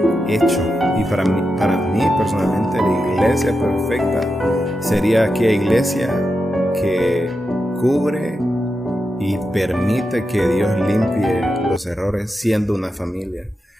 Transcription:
Already playing: G#1 G#2 C#5
0.03 F3 B3 C#4
0.41 F3 B3 C#4 F5
0.81 F#1 F#2 F#5
1.22 F#3 A3 C#4
1.61 F#3 A3 C#4 G5
2.00 F#1 F#2 A5
2.42 F#3 B3 D#4
2.79 F#3 B3 D#4 B5
3.18 E1 E2 G5
3.61 G3 B3 D4
3.99 G3 B3 D4 E5
4.40 F#1 F#2 B4
4.84 F#3 B3 D4
5.27 F#3 B3 D4
5.67 F#1 F#2 C#5
6.09 F#3 A#3 C#4 D5
6.53 F#3 A#3 C#4 C#5
6.98 B1 B2 B4
7.48 F#3 B3 D4
7.94 F#3 B3 D4
8.39 B1 B2
8.85 F#3 B3 D4
9.32 F#3 B3 D4
9.74 B2 D5
9.98 F#4
10.18 B3
10.39 F#3 B4
10.60 F#4 C#5
10.81 B3 D5
11.02 B2 E5
11.23 E4 G5
11.43 C#4 F#5
11.64 G3 G5

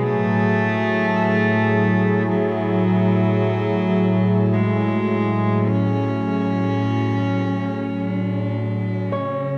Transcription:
Already playing: F#3 G#4 B4
0.02 A3
0.07 A2
0.52 E4
2.29 F#3
4.53 G#3
5.67 C#4
9.12 C#3 C#4 C#5

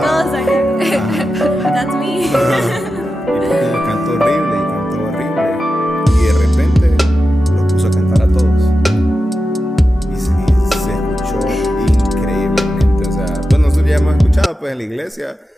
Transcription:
Already playing: D3 F#3 A3 C#4 F#4
0.02 C#6
0.47 C#5 C#6
1.41 C#4 D5
1.65 D3 F#5
1.88 C#6
2.34 E3 G3 B3 D4 G4 C#5 E6
3.27 D4 B4
3.50 E3 C#5
3.74 D6
4.20 A4 D5 D6
5.13 D4
5.36 E3 E5
5.60 D6
6.06 D2 D3 F#3 A3 C#4 F#4, kick, closed hi-hat, crash
6.30 closed hi-hat
6.53 closed hi-hat
6.76 D2, kick
6.99 snare, closed hi-hat
7.46 F#2, closed hi-hat
7.69 closed hi-hat
7.92 closed hi-hat
8.16 D2, kick, closed hi-hat
8.39 closed hi-hat
8.85 A2, snare, closed hi-hat
8.97 D2
9.32 closed hi-hat
9.55 closed hi-hat
9.78 E1 E3 G3 B3 D4 G4, kick, closed hi-hat
10.02 closed hi-hat
10.25 E2, closed hi-hat
10.37 E1
10.48 E1, kick
10.72 snare, closed hi-hat
11.18 closed hi-hat
11.41 closed hi-hat
11.65 closed hi-hat
11.88 E1, kick, closed hi-hat
11.94 closed hi-hat
12.00 closed hi-hat
12.05 closed hi-hat
12.11 closed hi-hat
12.34 D1
12.58 snare, closed hi-hat
12.81 E1, kick
13.04 closed hi-hat
13.27 closed hi-hat
13.35 closed hi-hat
13.43 closed hi-hat
13.51 D2 D3 F#3 A3 C#4 F#4, kick, closed hi-hat
13.74 closed hi-hat
13.97 closed hi-hat
14.20 D2, kick

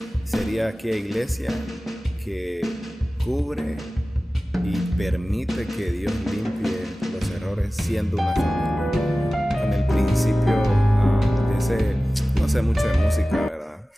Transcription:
0.14 kick
0.33 snare
0.91 snare, hi-hat pedal
1.10 snare
1.29 kick
1.48 snare
1.67 snare
1.86 snare
2.04 kick, hi-hat pedal
2.63 snare
2.82 snare
3.01 kick
3.20 kick, hi-hat pedal
3.39 kick
3.58 high tom
3.78 snare
3.97 kick
4.16 kick
4.35 kick, hi-hat pedal
4.54 mid tom
4.74 snare
4.92 kick
5.11 kick
5.30 kick
5.48 snare, hi-hat pedal
5.68 snare
5.87 kick
6.07 snare
6.26 snare
6.45 high tom
6.64 snare, hi-hat pedal
6.83 snare
7.02 snare
7.21 G2, kick, snare, ride
7.59 muted upright bass stroke, kick
7.78 F2, hi-hat pedal, ride
8.17 G5, ride
8.35 D#2 F3 G#3 B3 D4 G#5, kick, ride
8.77 B4
8.93 D2 F3 G#3 B3 F4 D5, kick, hi-hat pedal, ride
9.31 F5, muted upright bass stroke, ride
9.50 C2 D#5, kick, ride
9.70 snare
9.88 G3 G#3 C4 D#4, snare
10.08 A#1, kick, hi-hat pedal, ride
10.46 G3 G#3 C4 D4 G5
10.64 G#1, kick, ride
10.69 G#5
11.03 G3 G#3 C4 D4
11.22 A#1, kick, hi-hat pedal, ride
11.60 ride
11.79 C2, kick, ride
12.18 snare
12.37 D2, kick, hi-hat pedal, ride
12.55 C2
12.75 A#1 D5, ride
12.94 D#2, kick, ride
12.98 D#5
13.31 G3 A#3 D4 D#4 D5

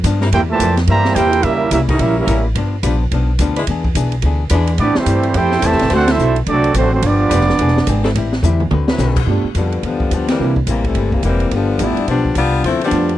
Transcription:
0.04 G2 F3 B3 D4, kick, hi-hat pedal, ride
0.21 G3 C4 E4 A#4, snare
0.32 E2 C3 G3 A#3 E4 G4 A#4 C5 G5, kick, ride
0.49 A#2 E3 A3 G4 C5 E5 A5
0.59 F2 C3 G3 A#3 E4, kick, hi-hat pedal, ride
0.77 snare, ride
0.87 G2 C3 E3 G3 A#3 E4 G4 C5 E5 A#5, kick, ride
1.05 snare
1.13 E2 C3 G3 A#3 C4 E4 G4 A#4 C5 G5, kick, hi-hat pedal, ride
1.18 G3 A#3 E4
1.33 ride
1.43 C#2 C#3 G3 A#3 C#4 E4 G4 A#4 E5, kick, ride
1.71 C2 C#3 G3 A#3 C#4 E4 G4 A#4 E5, kick, hi-hat pedal, ride
1.89 G3 C4 C#4 D#4 E4 F#4 A4 A#4 D#5, kick, ride
1.98 A#1 C#3 G3 A#3 C#4 E4 G4 A#4 E5, kick, ride
2.16 G3 A#3 C#4 E4 G4 A#4 E5
2.26 A1 C#3 G3 A#3 C#4 E4 A#4, kick, hi-hat pedal, ride
2.30 E4
2.55 G1 G2 F3 B3 D4, kick, ride
2.83 A#1 G2 F3 G3 B3 D4 F4 B4, kick, hi-hat pedal, ride
3.11 B1 G2 F3 B3 D4, kick, ride
3.39 D2 G2 F3 B3 D4, kick, hi-hat pedal, ride
3.56 G#3 D4 E4 B4, ride
3.67 E2 E3 B3 D4 G#4, kick, ride
3.84 kick
3.95 B1 E3 B3 D4 G#4, kick, hi-hat pedal, ride
4.12 ride
4.22 D2 E3 B3 D4, kick, ride
4.26 G#4
4.50 E2 E3 G#3 B3 D4 E4 B4, kick, hi-hat pedal, ride
4.54 D4 G#4
4.67 ride
4.78 A2 G3 B3 C4 D4 E4 G4 D5, kick, ride
4.82 E4
4.95 E3 G3 A3 C4 E4 G4 C5, muted upright bass stroke, snare
5.06 G2 A2 G3 C4 E4, kick, hi-hat pedal, ride
5.23 ride
5.34 F2 A2 G3 C4 E4 G4 A4 C5 G5, kick, ride
5.51 snare
5.62 E2 A2 C3 E3 G3 A3 C4 E4 G4 C5 E5 A5, kick, hi-hat pedal, ride
5.72 C2, snare
5.79 A1, snare, ride
5.90 D2 D3 A3 C4 D4 F#4 A4 C5, kick, snare, ride
5.94 C4 D4 F#4 F#5
6.08 A3 C4 D4 E4 A4 C5 E5, snare, ride
6.18 B1 D3 A3 C4 F#4, hi-hat pedal
6.36 ride
6.46 C2 D3 F#3 A3 C4 D4 F#4 A4 D5, kick, ride
6.64 ride
6.74 A1 D3 F#3 A3 C4 D4 F#4 C5, kick, hi-hat pedal, ride
6.91 F#3 A3 C4 D4 F#4 C5
7.02 G1 G2 F3 B3 D4 F4 G4 D5, kick, ride
7.07 D4
7.30 F1 G2 F3 G3 B3 D4 F4 B4, kick, hi-hat pedal, ride
7.41 snare
7.49 snare
7.59 E1 E3 C4 D4 G#4, kick, ride
7.68 snare
7.77 snare
7.87 G#1 E3 C4 D4 G#4, kick, hi-hat pedal, ride
8.03 G3 C4 E4 A4, snare
8.15 A1 A2 G3 C4 E4, kick, ride
8.33 snare
8.43 E2 A2 G3 C4 E4, hi-hat pedal, mid tom
8.60 mid tom
8.71 D2 D3 C4 F#4 B4, mid tom
8.88 F#3 C4 E4 B4, snare
8.98 B1 D3 C4 F#4 B4, snare, hi-hat pedal
9.16 kick, crash
9.27 G2 F3 A3 B3 D4 F4 G4, kick
9.44 muted upright bass stroke
9.55 F2 G2 B2 D3 F3 G3 B3 D4, kick, hi-hat pedal, ride
9.72 ride
9.83 E2 G2 D3 F3 G3 B3 D4, kick, ride
10.00 kick
10.11 D2 G2 F3 G3 B3 D4, kick, hi-hat pedal, ride
10.28 E3 G3 A#3 C4, snare, ride
10.39 C2 C3 G3 A#3 C4 D4 E4
10.56 kick
10.67 A1 C3 E3 G3 A#3 E4, kick, hi-hat pedal, ride
10.84 C3 E3 G3 A3, kick, ride
10.95 G1 C3 G3 A#3 E4, kick, ride
11.12 C3 E3 G3 A#3, kick
11.23 E1 C3 E3 G3 A#3 C4 E4, hi-hat pedal, ride
11.40 ride
11.51 G1 G2 D3 F3 G3 B3 D4, kick, ride
11.79 A1 G2 F3 G3 A3 B3 D4 E4 F4, kick, hi-hat pedal, ride
11.83 B3
11.97 muted upright bass stroke, ride
12.07 B1 G2 F3 G3 B3 D4, kick, ride
12.12 D4
12.25 kick
12.35 C2 G2 F3 G3 B3 D4 F4, kick, hi-hat pedal, ride
12.64 D2 G2 F3 A3 B3 C4 E4, kick, ride
12.68 D4
12.81 F3 G3 B3 D4, ride
12.91 F2 G2 F3 G3 A3 B3 D4 F4, kick, hi-hat pedal, ride
12.96 D4
13.09 ride

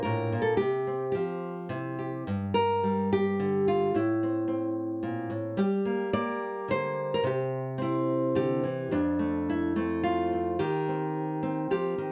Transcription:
Already playing: A#2 A#3 D4
0.03 A2 A#4
0.32 A#2
0.42 A4
0.57 C3 G4
0.87 C4
1.12 F3 G4
1.69 C3 E4
1.99 G4
2.27 G2
2.54 A#4
2.84 G3
3.13 G4
3.40 D3
3.68 F4
3.94 A2 E4
4.23 C4
4.48 C4
5.03 A#2
5.30 A2
5.57 G3 G4
5.85 A#3
6.13 A#3 D5
6.68 D3 C5
7.14 A#4
7.24 C3 G4
7.78 C4 E4
8.35 D3 G4
8.64 E3
8.91 F2 D4
9.19 A3
9.50 E4
9.76 A3 C4
10.03 F4
10.33 C4
10.59 D#3 G4
10.88 C4
11.43 C4
11.71 F3 G4
11.98 D#3

